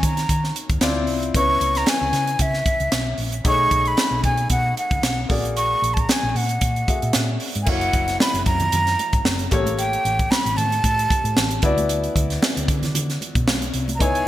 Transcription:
Already playing: A#3 D#4 F#4 C#5
0.03 D#3 A#5, kick, closed hi-hat
0.17 snare, closed hi-hat
0.29 D#3, kick, closed hi-hat
0.44 snare
0.56 closed hi-hat
0.69 D#2, kick, closed hi-hat
0.81 D2 C4 E4 F4 D5, snare, closed hi-hat
1.07 C2, open hi-hat
1.23 closed hi-hat
1.34 C#2 B3 C#4 E4 C#5 C#6, kick, closed hi-hat
1.61 C#2, closed hi-hat
1.75 A#5, snare, closed hi-hat
1.86 G#5, snare, closed hi-hat
2.01 C#2
2.13 C#3, snare, closed hi-hat
2.27 closed hi-hat
2.39 C#3 E5, kick, closed hi-hat
2.54 snare
2.66 kick, closed hi-hat
2.80 C#2, closed hi-hat
2.92 B1, snare, closed hi-hat
3.18 A#1, open hi-hat
3.32 closed hi-hat
3.44 B1 A3 D#4 G#4 C#5 C#6, kick, closed hi-hat
3.71 B1, kick, closed hi-hat
3.85 B5, closed hi-hat
3.97 snare, closed hi-hat
4.11 B1
4.24 B2 G#5, kick, closed hi-hat
4.37 closed hi-hat
4.50 B2 F#5, kick, closed hi-hat
4.77 F#5, closed hi-hat
4.91 C#2, kick, closed hi-hat
5.03 B1, snare, closed hi-hat
5.29 A#1 A#3 F#4 G#4 D5, kick, open hi-hat
5.45 closed hi-hat
5.57 C#6, closed hi-hat
5.82 A#1, closed hi-hat
5.94 A5, kick, closed hi-hat
6.00 A#5
6.09 G#5, snare, closed hi-hat
6.23 A#1
6.30 G#5
6.35 A#2 F#5, open hi-hat
6.49 closed hi-hat
6.61 A#2, kick, closed hi-hat
6.76 closed hi-hat
6.88 A#3 F#4 G#4 E5, kick, closed hi-hat
7.02 A#2, closed hi-hat
7.13 A#2, snare, closed hi-hat
7.40 open hi-hat
7.55 G#2, closed hi-hat
7.63 A#3 G#5, crash
7.67 F#1 E4 F#4 C#5 F#5, kick
7.81 closed hi-hat
7.93 F#1, kick, closed hi-hat
8.08 snare, closed hi-hat
8.20 B5, snare, high conga
8.34 F#1, closed hi-hat
8.46 F#2 A#5, kick, closed hi-hat
8.60 closed hi-hat, low conga
8.72 F#2, closed hi-hat, muted conga, low conga
8.87 snare, closed hi-hat
8.99 closed hi-hat, muted conga
9.13 G#1, kick, closed hi-hat
9.25 F#1, snare, high conga
9.39 closed hi-hat
9.51 A1 A#3 G4 A4 C#5, kick, closed hi-hat
9.66 closed hi-hat, high conga
9.77 G5, closed hi-hat, muted conga
9.93 closed hi-hat
10.05 A1, closed hi-hat
10.19 kick, closed hi-hat
10.31 B5, snare, high conga
10.45 A1, closed hi-hat
10.57 A2 A5, closed hi-hat, low conga
10.72 closed hi-hat
10.84 A2, kick, closed hi-hat, muted conga
10.99 closed hi-hat
11.10 kick, closed hi-hat, muted conga
11.24 A2, closed hi-hat
11.36 A1, snare, high conga
11.51 closed hi-hat
11.62 D2 B3 E4 F#4 D5, kick, closed hi-hat
11.77 closed hi-hat, high conga
11.89 closed hi-hat
12.04 closed hi-hat
12.16 D2, kick, closed hi-hat
12.30 snare, closed hi-hat
12.42 snare, high conga
12.57 D2, closed hi-hat
12.68 D3, kick, closed hi-hat
12.83 snare, closed hi-hat, low conga
12.94 D3, closed hi-hat, muted conga, low conga
13.10 snare, closed hi-hat
13.21 closed hi-hat, muted conga
13.35 B2, kick, closed hi-hat
13.47 B1, snare, high conga
13.62 closed hi-hat
13.74 C2, closed hi-hat
13.88 closed hi-hat, high conga
13.95 B3 A#5
14.00 C#2 D#4 E4 C#5 G#5, kick, closed hi-hat
14.15 closed hi-hat

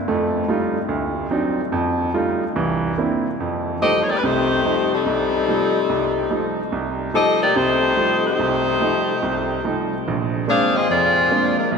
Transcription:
0.08 F2 A3
0.48 G3 A3 D#4 F4
0.89 D2
1.31 F#3 C4 D4 D#4
1.72 F2
2.14 G3 A3 D#4 F4
2.56 C2 E3
2.98 A#3 C4 D4 E4
3.40 F2
3.81 F3 G3 A3 C4 D#4 G4 A4 D#5
4.02 C#5
4.10 A#3 D#4 G4 D5
4.18 B4
4.23 C2 C3 A3 D#4 G4 C5
4.65 F3 G3 A3 D#4
4.94 G3 C4 D#4 A4
5.06 C2
5.48 F3 G3 A3 D#4
5.89 C2
6.30 F3 G3 A3 D#4
6.72 C2
7.14 F3 G3 A3 C4 D#4 G4 A4 D#5
7.42 A#3 D#4 G4 D5
7.56 C2 C3 A3 D#4 G4 C5
7.97 F3 G3 A3 D#4
8.26 A3 D#4 G4 C5
8.39 C2 C3
8.80 F3 G3 A3 D#4
9.22 C2 C3
9.64 F3 G3 A3 D#4
10.08 A#1
10.48 G#3 A#3 C4 D4 G#4 C5 F5
10.76 C4 F4 G#4 D#5
10.90 F1 C4 F4 G#4 D5
11.31 G#3 A#3 C4 D4
11.59 G#3 D4 F4 A#4
11.72 B1

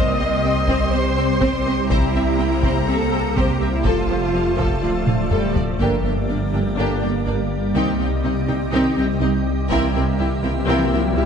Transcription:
Already playing: C2 G3 C4 G4 C5 D#5 C6
0.20 C4 D#5
0.44 C4 G5
0.68 C4 C5, taiko
0.93 C4 C5 D#5
1.17 C4 G5
1.41 C4 C5, taiko
1.66 C4 D#5
1.90 A#3 C4 E4 C5 A#5, taiko
2.14 C4 E5
2.39 C4 G5
2.63 C4 C5, taiko
2.88 C4 A4 E5
3.12 C4 G5
3.36 C4 G4 C5, taiko
3.61 C4 E5
3.74 E4
3.85 F1 F3 A3 F4 A4 A5, taiko
4.09 F3 C5
4.34 F3 F5
4.57 F3 A4, taiko
4.82 D1 D3 F4 D5
5.07 D3 F5, taiko mid
5.30 G3 A4, taiko low-mid
5.55 F3 D5, taiko low
5.79 G1 G2 D3 G3 A#3 D4 G4 D5 G5, taiko
6.04 G1 G2 A#3 D4 G4 G5
6.28 G1 G2 A#3 D4 D5
6.53 G1 G2 A#3 D4 G4 G5
6.77 G1 G2 D3 A#3 D4 G4 G5
7.02 G1 G2 A#3 D4 G4 G5
7.26 G1 G2 A#3 D4 D5
7.74 C2 C3 D#3 C4 D#4 G4 D#5 G5
7.99 C2 C3 C4 D#4 G4 G5
8.24 C2 C3 C4 D#4 D#5
8.48 C2 C3 C4 D#4 G4 G5
8.72 C2 C3 D#3 C4 D#4 G4 G5
8.97 C2 C3 C4 D#4 G4 G5
9.21 C2 C3 C4 D#4 D#5
9.69 C2 C3 E3 A#3 C4 E4 A#4 E5 G5, taiko, riser
9.94 C2 C3 C4 E4 A#4 G5
10.19 C2 C3 C4 E4 G4 E5
10.43 C2 C3 C4 E4 A#4 G5
10.67 C2 C3 E3 A#3 C4 E4 A#4 G5
10.92 C2 C3 C4 E4 A#4 G5
11.16 C2 C3 C4 E4 G4 E5

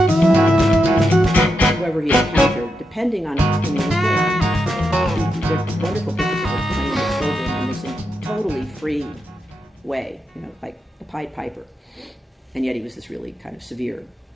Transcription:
0.08 D#3 E4 E5, open hi-hat, low conga, shekere
0.22 E3 F#3, muted clean electric guitar stroke, high conga, shekere
0.33 G#2 E3 A#3 C#4 F#4, ride bell, shekere
0.47 C#3, muted clean electric guitar stroke, high conga, shekere
0.58 G#2, muted clean electric guitar stroke, kick, snare, ride bell, high conga, shekere
0.71 E3, kick, ride bell, shekere
0.83 E3 A#3 C#4, muted fingered electric bass stroke, ride bell, high conga, shekere
0.87 F#4
0.97 G#2 C#3, muted clean electric guitar stroke, snare, shekere
1.10 E3 F#4 F#5, muted clean electric guitar stroke, ride bell, low conga, shekere
1.24 A#3 C#4 F#4, kick, snare, shekere
1.35 G#1 D#3 F#3 G#3 B3 D#4 B4, kick, snare, high conga, shekere
1.59 G#1 D#3 F#3 G#3 B3 D#4, kick, snare, high conga, shekere
1.64 B4
2.10 G#1 D#3 F#3 G#3 B3 D#4, kick, snare, high conga, shekere
2.15 B4
2.36 G#1 C#3 E3 F#3 C#4 E4 F#4, kick, snare, high conga, shekere
2.40 C#5
3.38 G#2 D#3 B3 D#4 F#4, kick, closed hi-hat, shekere
3.52 closed hi-hat, shekere
3.64 E3, muted clean electric guitar stroke, closed hi-hat, high conga, low conga, shekere
3.77 F#3 B3 D#4 F#4, muted fingered electric bass stroke, snare, closed hi-hat, shekere
3.90 G#2 F#4, muted clean electric guitar stroke, closed hi-hat, shekere
4.03 muted clean electric guitar stroke, closed hi-hat, shekere
4.15 D#3 B3 D#4 F#4, closed hi-hat, low conga, shekere
4.27 E3, muted clean electric guitar stroke, closed hi-hat, high conga, shekere
4.41 G#2 E3 A#3 D#4 F#4, muted clean electric guitar stroke, kick, closed hi-hat, shekere
4.54 C#3, muted clean electric guitar stroke, kick, snare, closed hi-hat, shekere
4.66 A#3, muted clean electric guitar stroke, snare, closed hi-hat, high conga, shekere
4.79 E2 E3, snare, shekere
4.91 E3 F#3 A#3 C#4 F#4, closed hi-hat, high conga, shekere
5.06 G#2 C#3, muted clean electric guitar stroke, kick, snare, closed hi-hat, shekere
5.16 D#3 A#3 C#4 F#4, kick, closed hi-hat, low conga, shekere
5.31 muted clean electric guitar stroke, snare, closed hi-hat, shekere
5.42 G#2 D#3 B3 D#4 F#4, kick, closed hi-hat, shekere
5.56 high conga, shekere
5.68 E3, muted clean electric guitar stroke, closed hi-hat, high conga, low conga, shekere
5.81 F#3 B3 D#4 F#4, snare, shekere
5.93 G#2, muted clean electric guitar stroke, closed hi-hat, shekere
6.09 muted clean electric guitar stroke, closed hi-hat, shekere
6.19 D#3 B3 D#4 F#4, kick, open hi-hat, low conga, shekere
6.32 E3, muted clean electric guitar stroke, high conga, shekere
6.45 G#2 E3 A#3 C#4 D#4 F#4, kick, closed hi-hat, shekere
6.57 C#3, kick, closed hi-hat
6.62 shekere
6.70 C#2, muted clean electric guitar stroke, snare, closed hi-hat, high conga, shekere
6.82 E3, snare
6.87 shekere
6.94 G#2 E3 A#3 C#4 F#4, closed hi-hat, high conga, shekere
7.09 muted clean electric guitar stroke, kick, snare, closed hi-hat, shekere
7.20 G#2 D#3 E3 A#3 C#4 D#4 F#4, kick, closed hi-hat, low conga, shekere
7.35 muted clean electric guitar stroke, shekere
7.46 G#2 D#3 B3 D#4 F#4, muted clean electric guitar stroke, kick, closed hi-hat, shekere
7.59 closed hi-hat, high conga, shekere
7.71 E3, muted clean electric guitar stroke, snare, closed hi-hat, high conga, low conga, shekere
7.85 F#3 B3 D#4 F#4, muted fingered electric bass stroke, snare, closed hi-hat, shekere
7.96 G#2, muted clean electric guitar stroke, closed hi-hat, high conga, low conga, shekere
8.12 muted clean electric guitar stroke, closed hi-hat, shekere
8.22 D#3 D#4, closed hi-hat, low conga, shekere
8.26 B3 F#4
8.35 muted clean electric guitar stroke, closed hi-hat, high conga
8.39 shekere
8.49 G#2 E3 A#3 C#4, muted clean electric guitar stroke, kick, closed hi-hat, shekere
8.61 C#3, muted clean electric guitar stroke, kick, closed hi-hat, high conga, shekere
8.73 muted clean electric guitar stroke, snare, closed hi-hat, high conga, shekere
8.87 E2 E3, shekere
9.00 E3 A#3 C#4 F#4, closed hi-hat, high conga, shekere
9.12 G#2 C#3, muted clean electric guitar stroke, kick, snare, closed hi-hat, shekere
9.24 E3 A#3 C#4 F#4, kick, closed hi-hat, low conga, shekere
9.39 snare, closed hi-hat, shekere
9.50 G#2 D#3 B3 D#4 F#4, kick, closed hi-hat, shekere
9.64 high conga, shekere
9.75 E3, muted clean electric guitar stroke, closed hi-hat, high conga, low conga, shekere
9.90 F#3 B3 D#4 F#4, snare, shekere
10.01 G#2, snare, closed hi-hat, shekere
10.16 muted clean electric guitar stroke, closed hi-hat, shekere
10.27 D#3 B3 D#4 F#4, kick, open hi-hat, low conga, shekere
10.40 E3, muted clean electric guitar stroke, high conga, shekere
10.52 G#2 E3 A#3 C#4 D#4 F#4, kick, closed hi-hat, shekere
10.66 C#3, muted clean electric guitar stroke, kick, snare, closed hi-hat, shekere
10.77 C#2, muted clean electric guitar stroke, snare, closed hi-hat, high conga, shekere
10.91 E3, snare, shekere
11.02 G#2 E3 A#3 C#4 F#4, snare, closed hi-hat, high conga, shekere
11.17 C#3, muted clean electric guitar stroke, kick, snare, closed hi-hat, shekere
11.28 G#2 D#3 E3 A#3 C#4 F#4, kick, closed hi-hat, low conga, shekere
11.42 muted clean electric guitar stroke, high conga, shekere

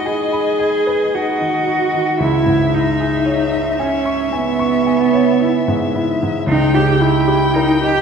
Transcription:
Already playing: G#2 D#3 D#4 G#4 B4 D#5 G#5 B5
0.05 G#4 G#5
0.32 B5
0.59 G#5
0.87 B4
1.14 D#4 F#4
1.41 D#3
1.67 D#4
1.94 D#3
2.19 C#2 E4 E5
2.46 G#2
2.72 D#4 E4
3.00 G#4
3.26 C#5
3.52 E5
3.79 C#4 G#5
4.05 C#6
4.32 B3 G#5
4.59 C#6
4.86 G#5
5.13 C#5
5.41 E4
5.68 G#2
5.95 E4
6.23 G#2
6.47 C#2 D#4 G5
6.74 C#3 G4
7.01 D#4 E4
7.28 G4
7.54 D#4 A#4
7.83 G4 D#5

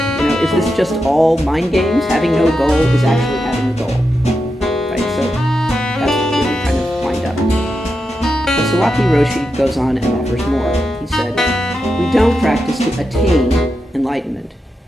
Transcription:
Already playing: C#4
0.06 E2
0.17 C#2 E4, snare
0.28 F#2, brush sweep, kick, snare
0.50 A3 C#4 E4 G#4
0.58 A3
0.65 E2, kick, snare, hi-hat pedal
0.88 A3 C#4 D#4 G#4, muted upright bass stroke, snare
1.01 D#2, brush sweep, kick, snare
1.37 C#2, kick, snare, hi-hat pedal
1.60 muted upright bass stroke, snare
1.73 E2 G#3 C#4 D#4 F#4, brush sweep, kick, snare
1.78 G#3
2.09 D#2, kick, snare, hi-hat pedal
2.32 G#3 B3 D#4 E4, snare
2.45 C#2 D#4, brush sweep, kick, snare
2.68 C#4, kick, ride
2.80 B1, hi-hat pedal
3.03 A3 B3 E4 G#4, snare
3.16 F#1, brush sweep, kick, snare
3.52 A1, kick, snare, hi-hat pedal
3.76 snare
3.88 B1, brush sweep, kick, snare
4.12 kick
4.24 D#2 A3 C#4 D#4 F#4, kick, snare, hi-hat pedal
4.60 E2 G#3 B3 D#4 F#4, brush sweep, kick, snare
4.97 F#2 G#3, kick, snare, hi-hat pedal
5.21 snare
5.33 B2, brush sweep, kick, snare
5.37 D#4
5.68 A2 B3, kick, snare, hi-hat pedal
5.96 C#4
6.04 G#2 G#3 B3 D4 F#4, brush sweep, kick, snare
6.17 snare
6.29 D4, snare
6.40 F#2, kick, snare, hi-hat pedal
6.45 B3
6.64 F3, kick, ride
6.76 C#2, brush sweep
7.01 snare
7.12 F2, snare, hi-hat pedal
7.25 high tom
7.36 F#2 A3 C#4 E4 A4, high tom
7.48 F#2 A3, brush sweep, kick, snare, crash
7.72 muted upright bass stroke
7.84 D#2, kick, snare, hi-hat pedal
8.09 snare
8.20 C#2 D#4, brush sweep, kick, snare
8.44 C#4, kick
8.56 A1 A3 C#4 E4 G#4, kick, snare, hi-hat pedal
8.81 B3, snare
8.93 B1, brush sweep, kick, snare
9.29 C#2, kick, snare, hi-hat pedal
9.53 snare
9.65 D#2, brush sweep, kick, snare
9.77 B1
9.89 A1
10.02 F#2 A3 C#4 D#4 F#4, kick, snare, hi-hat pedal
10.13 D#2
10.25 B1, snare
10.38 C#2 G#3, brush sweep, kick, snare
10.63 G#3 B3 D#4 F4
10.73 D#2, kick, snare, hi-hat pedal
10.97 muted upright bass stroke
11.10 G#2 D#4, brush sweep, kick, snare
11.34 G#3 B3 D#4 F4, muted upright bass stroke
11.46 F#2, kick, snare, hi-hat pedal
11.70 snare
11.74 C4
11.82 F2 A3 C4 D#4 G4, brush sweep, kick, snare
12.19 D#2, hi-hat pedal
12.31 high tom
12.41 A3 C4 D#4 G4, high tom
12.55 D2, snare
12.67 snare
12.79 muted upright bass stroke, snare
12.91 C2, snare, hi-hat pedal
13.14 E2 G#3 B3 D#4 G#4, kick, crash
13.27 E2 G#3 B3 D#4 F#4, kick, snare
13.50 E2 G#3 B3 D#4 F#4, kick, snare, crash
13.55 G#3

